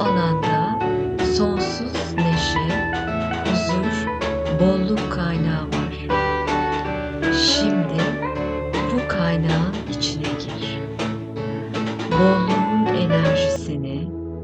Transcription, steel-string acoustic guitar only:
X:1
M:4/4
L:1/16
Q:"Swing" 1/4=159
K:D
V:1 name="Steel-string acoustic guitar"
[D,F,A,CF]2 z2 [D,F,A,CF] z3 [D,F,A,CF]2 z2 [D,F,A,CF] z3 | [E,B,DG]2 z2 [E,B,DG] z3 [E,B,DG]2 z2 [E,B,DG] z3 | [C,E,A,CA]2 z2 [C,E,A,CA] z3 [C,E,A,CA]2 z2 [C,E,A,CA] z3 | [D,F,A,CF]2 z2 [D,F,A,CF] z3 [D,F,A,CF]2 z2 [D,F,A,CF] z3 |
[D,F,B,DG]2 z2 [D,F,B,DG] z3 [D,F,B,DG]2 z2 [D,F,B,DG] z3 | [D,F,A,DF]2 z2 [D,F,A,DF] z3 [D,F,A,DF]2 z2 [D,F,A,DF] z3 | [E,B,D^G]2 z2 [E,B,DG] z3 [E,B,DG]2 z2 [E,B,DG] z3 | [C,E,A,CA]2 z2 [C,E,A,CA] z3 [C,E,A,CA]2 z2 [C,E,A,CA] z3 |
[D,F,A,CF]2 z2 [D,F,A,CF] z3 [D,F,A,CF]2 z2 [D,F,A,CF] z3 |]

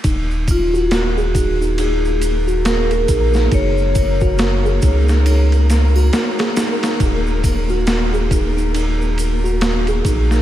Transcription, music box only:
X:1
M:4/4
L:1/16
Q:"Swing 16ths" 1/4=69
K:Ebm
V:1 name="Music box"
E3 G B A E E E3 G B A E E | E3 G B A E E E3 G B A E E | E3 G B A E E E3 G B A E E |]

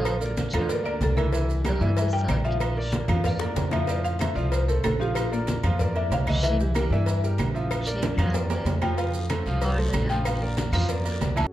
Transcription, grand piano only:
X:1
M:4/4
L:1/8
Q:1/4=188
K:Bblyd
V:1 name="Grand piano"
[F,Ff] [B,Bd]2 [F,Ff] [B,Bd] [B,Bd]2 [E,Ee] | [E,Ee]2 [G,GB] [E,Ee]2 [G,GB]2 [F,Ff]- | [F,Ff] [B,Bd]2 [F,Ff] [B,Bd] [B,Bd]2 [F,Ff] | [F,Ff]2 [A,Ac] [F,Ff]2 [A,Ac]2 [F,Ff]- |
[F,Ff] [B,Bd]2 [F,Ff] [B,Bd] [B,Bd]2 [E,Ee] | [E,Ee]2 [G,GB] [E,Ee]2 [G,GB]2 [F,Fe]- | [F,Fe] [B,Bd]2 [F,Ff] [B,Bd] [B,Bd]2 [F,Ff] | [F,Ff]2 [A,Ac] [F,Ff]2 [A,Ac]2 [F,Ff]- |
[F,Ff] [B,Bd]2 [F,Ff] [B,Bd] [B,Bd]2 [E,Ee] |]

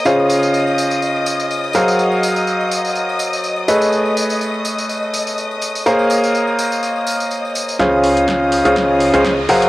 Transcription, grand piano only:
X:1
M:4/4
L:1/16
Q:"Swing 16ths" 1/4=124
K:Db
V:1 name="Grand piano"
[D,FAcdf]12- [D,FAcdf]2 [G,GABcf]2- | [G,GABcf]12- [G,GABcf]2 [=A,^G=A=B^c^d]2- | [=A,^G=A=B^c^d]16 | [B,ABcdf]16 |
[D,FAcdf]6- [D,FAcdf] [D,FAcdf]4 [D,FAcdf] z2 [G,GABcf]2 |]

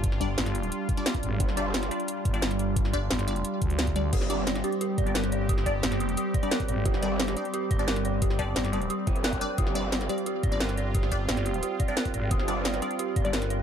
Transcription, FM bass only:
X:1
M:4/4
L:1/8
Q:1/4=176
K:Cm
V:1 name="FM bass" clef=bass
G,,,2 G,,,2 z3 A,,, | z4 z G,,,3- | G,,,2 G,,,2 z D,,3 | z4 z G,,,3- |
G,,,2 G,,,2 z3 A,,, | z4 z G,,,3- | G,,,2 G,,,2 z4 | z4 z G,,,3- |
G,,,2 G,,,2 z3 A,,, | z4 z G,,,3 |]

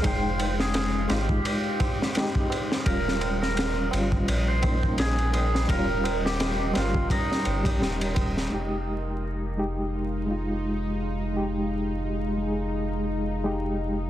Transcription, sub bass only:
X:1
M:4/4
L:1/16
Q:"Swing 16ths" 1/4=85
K:Fm
V:1 name="Sub bass" clef=bass
F,,,6 A,,,2 z8 | E,,,6 G,,,2 B,,,8 | E,,,6 G,,,2 z2 G,,, B,,, E,,,4 | F,,,16- |
F,,,16 |]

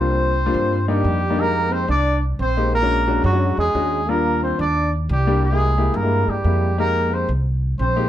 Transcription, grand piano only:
X:1
M:4/4
L:1/16
Q:1/4=178
K:Fdor
V:1 name="Grand piano"
[G,B,DF]3 z2 [G,B,DF]3 z2 [G,B,DE]4 z [G,B,DE] | [A,B,EG]6 z8 [A,B,EG]2 | z [A,^CD^F]2 z [A,CDF]2 z [A,CDF]3 z2 [A,CDF]3 z | [G,B,DF]6 z8 [G,B,DG]2 |
z [A,B,=EG]2 z [A,B,EG]2 z [A,B,EG]3 z2 [A,B,EG]3 z | [A,B,EG]6 z8 [A,B,EG]2 |]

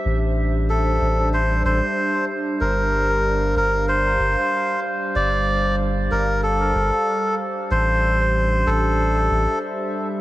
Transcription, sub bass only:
X:1
M:4/4
L:1/8
Q:"Swing 16ths" 1/4=94
K:Gdor
V:1 name="Sub bass" clef=bass
A,,,3 A,,,2 A,,, z2 | G,,,3 G,,,2 G,,, z2 | G,,,3 G,,,2 G,,, z2 | A,,,3 A,,,2 A,,, z2 |]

